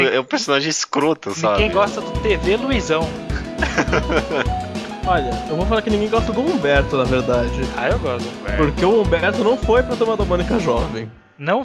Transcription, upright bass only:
1.58 1.88 E2 medium
2.00 muted upright bass stroke medium
2.15 2.45 B1 medium
2.58 muted upright bass stroke medium
2.72 2.82 E2 medium
2.87 muted upright bass stroke medium
3.02 3.14 E2 medium
3.16 muted upright bass stroke medium
3.30 3.42 D#2 medium
3.45 muted upright bass stroke medium
3.59 3.71 C#2 medium
3.88 4.18 B1 loud
4.45 4.76 F#2 medium
4.89 muted upright bass stroke medium
5.03 5.33 B1 loud
5.61 5.73 C#2 medium
5.90 6.02 D#2 medium
6.04 muted upright bass stroke medium
6.19 6.49 E2 loud
6.62 muted upright bass stroke medium
6.76 6.88 G#1 medium
6.91 muted upright bass stroke medium
7.05 7.17 A1 medium
7.20 muted upright bass stroke medium
7.33 7.63 B1 loud
7.77 muted upright bass stroke medium
7.91 8.21 F#2 medium
8.34 muted upright bass stroke medium
8.48 8.78 B1 loud
8.91 muted upright bass stroke medium
9.05 9.35 F#2 medium
9.49 muted upright bass stroke medium
9.62 9.93 E2 loud
10.06 muted upright bass stroke medium
10.20 10.50 B1 medium

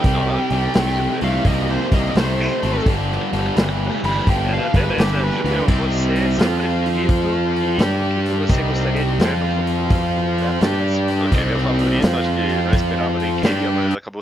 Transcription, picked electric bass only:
0.04 0.36 C2 loud
0.51 0.67 C2 medium
0.76 1.07 C2 loud
1.22 1.38 C2 medium
1.45 1.76 C2 medium
1.92 2.08 C2 medium
2.15 2.47 C2 loud
2.63 2.79 G#1 medium
2.85 3.17 G1 medium
3.33 3.49 G1 medium
3.57 3.88 G1 loud
4.04 4.20 G1 medium
4.26 4.58 G1 loud
4.74 4.90 G1 medium
4.98 5.29 G1 loud
5.44 5.60 D2 medium
5.68 6.35 C2 medium
6.38 7.75 F2 loud
7.78 8.46 G2 loud
8.49 9.16 C2 medium
9.19 10.57 F2 loud
10.61 11.28 G2 loud
11.31 11.98 C2 medium
12.03 13.40 F2 loud
13.43 13.96 G2 loud

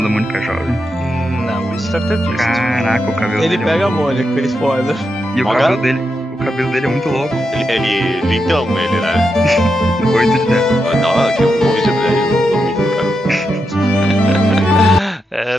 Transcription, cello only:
0.02 0.49 C3 soft
0.48 0.93 E2 soft
0.93 1.40 F2 soft
1.38 1.85 G2 soft
1.84 2.31 F2 medium
2.29 2.73 A2 soft
2.74 3.20 G2 medium
3.19 3.65 A2 medium
3.64 4.09 G2 medium
4.10 4.54 B2 soft
4.54 5.02 A2 medium
5.00 5.49 G2 soft
5.47 6.20 C3 soft
6.40 6.48 C3 medium
6.63 6.71 C3 soft
6.86 6.94 D3 medium
7.10 7.18 D3 medium
7.32 7.40 C3 medium
7.54 7.62 C3 medium
7.77 7.85 C3 medium
8.00 8.08 C3 medium
8.23 8.31 F2 medium
8.46 8.54 F2 medium
8.69 8.77 G2 medium
8.91 8.99 G2 medium
9.13 9.21 F2 medium
9.35 9.43 F2 medium
9.58 9.66 F2 medium
9.81 9.89 F2 medium
10.04 10.12 C3 medium
10.27 10.35 C3 medium
10.48 10.56 C3 medium
10.70 10.78 C3 medium
10.93 11.01 C#3 medium
11.16 11.24 C#3 medium
11.39 11.47 C#3 medium
11.62 11.70 C#3 medium
11.85 11.93 C3 medium
12.08 12.16 C3 medium
12.31 12.39 C3 medium
12.55 12.63 C3 medium
12.78 12.86 D3 medium
13.02 13.10 D3 medium
13.25 13.33 D3 medium
13.49 13.57 D3 medium
13.72 14.65 G2 medium
14.63 14.99 F#2 medium

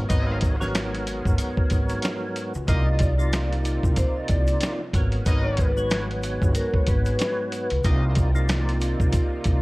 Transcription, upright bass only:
0.10 1.22 G#1 loud
1.26 1.36 G1 loud
1.72 1.96 G#1 medium
2.55 2.65 C#2 medium
2.69 3.80 C2 loud
3.84 3.94 C2 medium
4.30 4.54 C2 medium
4.94 5.19 G#1 loud
5.27 6.38 G#1 loud
6.42 6.52 G1 loud
6.88 7.13 G#1 loud
7.71 7.81 C#2 medium
7.85 8.96 C2 loud
9.00 9.10 C2 medium
9.46 9.62 C2 loud

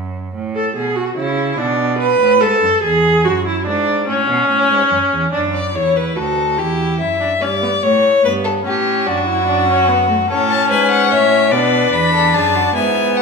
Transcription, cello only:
0.00 0.34 F#2 medium
0.35 0.75 A2 medium
0.76 1.16 B2 medium
1.17 1.58 C#3 medium
1.58 2.19 B2 medium
2.20 2.43 A2 medium
2.41 2.61 G#2 medium
2.62 2.70 F#2 medium
2.83 3.26 E2 medium
3.25 3.68 F#2 medium
3.66 4.09 G#2 medium
4.08 4.27 A2 medium
4.28 4.48 B2 medium
4.49 4.69 A2 medium
4.70 4.78 G#2 medium
4.91 4.99 F#2 medium
5.12 5.32 E2 medium
5.33 5.76 F#2 medium
5.74 6.16 E2 medium
6.16 6.60 D2 medium
6.58 7.01 E2 medium
7.00 7.41 F#2 medium
7.41 7.82 G2 medium
7.83 8.23 A2 medium
8.24 8.65 G2 medium
8.66 9.09 A2 medium
9.07 10.29 F#2 medium
10.29 10.72 A2 medium
10.70 11.13 G#2 medium
11.11 11.53 A2 medium
11.52 11.92 B2 medium
11.93 12.36 E2 medium
12.34 12.75 F#2 medium
12.75 13.21 G#2 medium

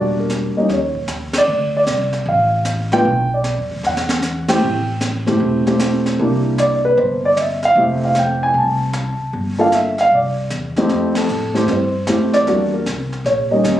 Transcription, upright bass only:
0.00 0.52 E1 medium
0.55 muted upright bass stroke soft
0.69 1.05 D#2 medium
1.08 1.45 D#2 medium
1.48 1.84 D2 medium
1.87 2.23 C2 medium
2.26 3.00 A1 medium
3.05 3.54 B1 medium
3.58 3.70 F2 medium
3.71 3.83 D2 medium
3.83 4.58 E2 medium
4.62 5.23 A1 medium
5.26 5.39 G#1 medium
5.40 6.15 E1 medium
6.19 6.94 C2 medium
6.97 7.72 G1 medium
7.75 8.50 F1 medium
8.54 9.16 C2 medium
9.19 muted upright bass stroke soft
9.33 10.08 G1 medium
10.11 10.48 C2 medium
10.50 10.87 E2 medium
10.90 11.28 F2 medium
11.28 11.66 A2 medium
11.67 12.06 G2 medium
12.47 12.85 E2 medium
12.86 13.24 C2 medium
13.24 13.63 A#1 medium
13.64 13.76 D#2 medium
13.76 13.79 C#2 soft

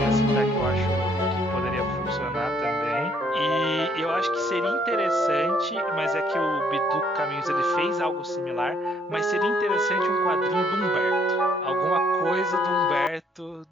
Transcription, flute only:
2.63 2.69 F5 soft
2.93 2.99 F5 soft
3.50 3.56 E5 soft
3.78 3.84 E5 soft
4.35 4.41 D5 soft
4.62 4.68 D5 soft
5.20 5.26 D5 soft
5.49 5.55 D5 soft
6.04 6.10 E5 soft
6.33 6.39 E5 soft
6.89 6.95 A5 soft
7.16 7.22 A5 soft
7.72 7.78 A5 soft
8.00 8.06 A5 soft
8.58 8.64 A5 soft
8.84 8.90 A5 soft
9.41 9.47 B5 soft
9.68 9.74 B5 soft
10.25 10.31 A5 soft
10.53 10.59 A5 soft
11.11 11.17 G#5 soft
11.38 11.44 G#5 soft
11.95 12.01 G#5 soft
12.24 12.30 G#5 soft
12.53 13.07 B5 soft

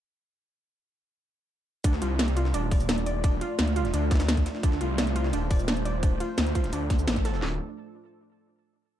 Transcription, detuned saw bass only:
1.84 2.00 D2 medium
2.02 2.53 C2 loud
2.54 3.40 D#1 loud
3.59 3.92 D2 medium
3.94 4.45 D2 loud
4.63 4.79 D2 medium
4.81 5.32 C2 loud
5.33 6.19 D#1 loud
6.38 6.71 D2 medium
6.73 7.06 D2 loud
7.08 7.41 A1 medium
7.42 7.59 D1 loud

